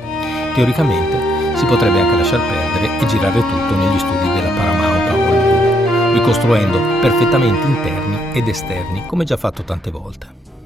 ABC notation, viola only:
X:1
M:3/4
L:1/16
Q:1/4=80
K:Eb
V:1 name="Viola"
E4 G4 F4 | E4 _D6- D F | E4 G4 F2 D E | F4 E4 z4 |]